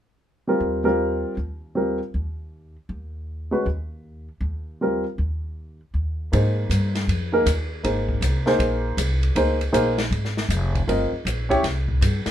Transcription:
0.47 G3 C4 F4 A#4
0.60 D#2
0.84 G3 C4 F4 A#4
1.37 D#2
1.75 G3 C4 F4 A#4
2.14 D#2
2.89 D#2
3.51 G#3 C#4 F#4 B4
3.66 D#2
4.41 D#2
4.81 G3 C4 F4 A#4
5.18 D#2
5.94 D#2
6.32 G#2 A#3 D#4 G#4 C5, ride
6.70 G2, hi-hat pedal, ride
6.95 snare, ride
7.08 F2, ride
7.32 A#3 D#4 G#4 A#4
7.46 D#2, hi-hat pedal, ride
7.83 G#1 A#3 D#4 G#4 C5, ride
8.09 kick
8.21 C2, hi-hat pedal, ride
8.46 A#3 D#4 G#4 C5, snare
8.59 A#1, ride
8.97 C2, hi-hat pedal, ride
9.23 ride
9.35 C#2 A#3 D#4 G#4 C5, ride
9.61 ride
9.73 A#1 A#3 D#4 G#4 C5, hi-hat pedal, ride
9.98 snare, ride
10.11 G#1, ride
10.25 snare
10.37 snare
10.49 F1, hi-hat pedal, ride
10.74 kick, ride
10.87 G1 C4 F4 A#4 D#5, ride
11.12 muted upright bass stroke
11.25 A#1, hi-hat pedal, ride
11.49 C#4 E4 G4 C#5, kick, ride
11.63 C2, snare, ride
11.88 kick
12.01 G2, hi-hat pedal, ride
12.26 muted upright bass stroke, snare, ride

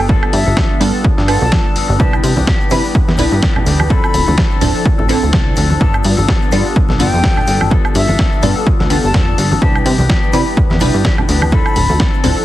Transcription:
Already playing: G1
0.00 B3 D4
0.08 F3 G3 B3 D4 F4 A4, kick
0.23 high woodblock
0.33 G2 E5, open hi-hat
0.46 G1 B3 D4 A4
0.56 F3 D4 A4, kick, snare
0.80 G2 G3 B3 D4 F4 A4, open hi-hat
0.94 B3 D4 A4
1.04 kick
1.17 G2 B3 D4 A4, snare
1.27 F3 G3 B3 D4 F4 A4, open hi-hat, high woodblock
1.42 B1 A5
1.51 F3 B3 D4 A4, kick, snare
1.65 B3 D4 A4
1.75 G1 F3 B3 D4 A4, open hi-hat
1.88 G1 B3 D4 A4
1.99 C2 E3 G3 B3 D4 E4 G4 B4 A5, kick, shaker
2.13 high woodblock, shaker
2.23 C3, open hi-hat, shaker
2.36 C2 B3 D4 G4, high conga, shaker
2.46 E3 B3 D4 G4, kick, snare, shaker
2.61 shaker
2.70 C3 G3 D4 E4 B4 B5, open hi-hat, high conga, shaker
2.84 B3 D4 G4, shaker
2.95 E2, kick, shaker
3.08 E2 B3 D4 G4, snare, high conga
3.17 C2 E3 G3 B3 D4 E4 G4 B4, open hi-hat, low conga, shaker
3.32 G2, shaker
3.42 kick, snare, high conga, shaker
3.56 low conga, high woodblock
3.65 D2 E3 B3 D4 G4, open hi-hat, shaker
3.79 B3 D4 G4, high conga, high woodblock, shaker
3.89 F3 C4 D4 E4 A4 B5, kick, shaker
4.04 high woodblock, shaker
4.14 D1, open hi-hat, shaker
4.27 D2 C4 D4 A4, high conga, shaker
4.37 F3 C4 A4, kick, snare, shaker
4.51 shaker
4.61 D1 F3 C4 D4 E4 A4, open hi-hat, low conga, shaker
4.75 C4 D4 A4, shaker
4.85 kick, shaker
4.98 A1 C4 D4 A4, high conga
5.08 F3 C4 D4 E4 A4, open hi-hat, shaker
5.23 D2, shaker
5.33 C2 C4 D4 A4, kick, snare, high conga, shaker
5.56 D2 F3 C4 D4 A4, open hi-hat, shaker
5.70 C4 D4 A4, high conga, shaker
5.80 G1 F3 G3 B3 D4 F4 A4 A5, kick, shaker
5.93 high woodblock, shaker
6.04 G2, open hi-hat, shaker
6.17 G1 B3 D4 A4, high conga, shaker
6.28 F3 B3 D4 A4, kick, snare, shaker
6.42 shaker
6.51 G2 G3 B3 D4 F4 A4, open hi-hat, high conga, shaker
6.65 B3 D4 A4, shaker
6.75 B1, kick, shaker
6.89 B1 B3 D4 A4, snare, high conga
6.99 G1 F3 G3 B3 D4 F4 A4 G5, open hi-hat, low conga, shaker
7.13 F2, shaker
7.23 B3 D4 A4, kick, snare, high conga, shaker
7.36 B3 D4 A4, low conga, high woodblock
7.46 G1 F3 B3 D4 A4, open hi-hat, shaker
7.60 B3 D4 A4, high conga, high woodblock, shaker
7.70 F3 G3 B3 D4 F4 A4, kick, shaker
7.85 high woodblock, shaker
7.95 G2 E5, open hi-hat, shaker
8.08 G1 B3 D4 A4, high conga, shaker
8.18 F3 B3 D4 A4, kick, snare, shaker
8.32 shaker
8.42 G2 G3 B3 D4 F4 A4, open hi-hat, low conga, shaker
8.56 B3 D4 A4, shaker
8.67 kick, shaker
8.79 D2 B3 D4 A4, snare, high conga
8.89 F3 G3 B3 D4 F4 A4, open hi-hat, shaker
9.04 G1 A5, shaker
9.14 F1 F3 B3 D4 A4, kick, snare, high conga, shaker
9.27 B3 D4 A4
9.37 G1 F3 B3 D4 A4, open hi-hat, shaker
9.51 B3 D4 A4, high conga, shaker
9.61 C2 E3 G3 B3 D4 E4 G4 B4 A5, kick, shaker
9.76 high woodblock, shaker
9.86 C3, open hi-hat, shaker
9.98 C2 B3 D4 G4, high conga, shaker
10.09 E3 B3 D4 G4, kick, snare, shaker
10.23 shaker
10.33 C3 G3 D4 E4 B4 B5, open hi-hat, high conga, shaker
10.46 B3 D4 G4, shaker
10.57 E2, kick, shaker
10.70 E2 B3 D4 G4, snare, high conga
10.80 C2 E3 G3 B3 D4 E4 G4 B4, open hi-hat, low conga, shaker
10.94 G2, shaker
11.04 E3 B3 D4 G4, kick, snare, high conga, shaker
11.17 B3 D4 G4, low conga, high woodblock
11.28 D2 E3 B3 D4 G4, open hi-hat, shaker
11.41 B3 D4 G4, high conga, high woodblock, shaker
11.52 F3 C4 D4 E4 A4 B5, kick, shaker
11.66 high woodblock, shaker
11.75 D1, open hi-hat, shaker
11.89 D2 C4 D4 A4, high conga, shaker
11.99 F3 C4 D4 A4, kick, snare, shaker
12.14 shaker
12.23 D1 F3 C4 D4 E4 A4, open hi-hat, low conga, shaker
12.36 C4 D4 A4, shaker

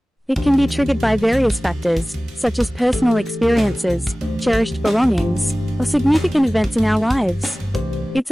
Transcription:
0.36 D2 E3 A3 D4 G4 C5, kick, ride
0.54 ride
0.68 hi-hat pedal
0.86 D2, ride
1.00 C2, ride
1.18 ride
1.32 C2, hi-hat pedal
1.50 muted fingered electric bass stroke, kick, ride
1.64 D2, ride
1.82 ride
1.96 muted fingered electric bass stroke, kick, hi-hat pedal
2.14 D2, ride
2.28 ride
2.46 D2, ride
2.60 kick, hi-hat pedal
2.78 ride
2.93 E3 A3 D4 G4 A4, kick, ride
3.11 ride
3.25 hi-hat pedal
3.43 D2, ride
3.57 C2, snare, ride
3.75 ride
3.89 C2, hi-hat pedal
4.07 muted fingered electric bass stroke, kick, ride
4.21 D2 E3 A3 D4 G4 C5, ride
4.39 ride
4.53 muted fingered electric bass stroke, kick, hi-hat pedal
4.71 D2, ride
4.85 snare, ride
5.03 D2, ride
5.17 G1 E3 A3 D4 G4 C5, kick, hi-hat pedal
5.36 ride
5.50 ride
5.68 ride
5.82 hi-hat pedal
5.99 G1, ride
6.14 F1, snare, ride
6.32 ride
6.46 F1, hi-hat pedal
6.64 kick, ride
6.78 G1, ride
6.96 ride
7.10 muted fingered electric bass stroke, kick, hi-hat pedal
7.28 G1, ride
7.43 snare, ride
7.60 G1, ride
7.74 C2 E3 A3 D4 G4 C5, kick, hi-hat pedal
7.93 ride

